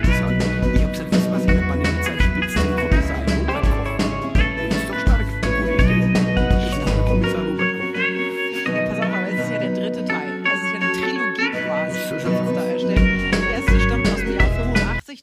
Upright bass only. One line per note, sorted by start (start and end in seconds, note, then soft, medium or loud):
0.04 0.58 B1 medium
0.76 1.30 F#2 medium
1.48 2.02 E2 medium
2.20 2.50 E2 medium
2.56 2.86 D#2 medium
2.92 3.45 C#2 medium
3.64 4.17 G#1 medium
4.35 4.89 A1 loud
5.07 5.37 G#1 medium
5.43 5.73 A1 medium
5.79 6.06 B1 medium
6.15 6.45 B1 medium
6.51 6.81 A1 medium
6.87 7.17 G#1 medium
12.97 13.50 F#1 medium
13.68 13.99 G#1 medium
14.04 14.35 F#1 medium
14.40 14.94 E1 medium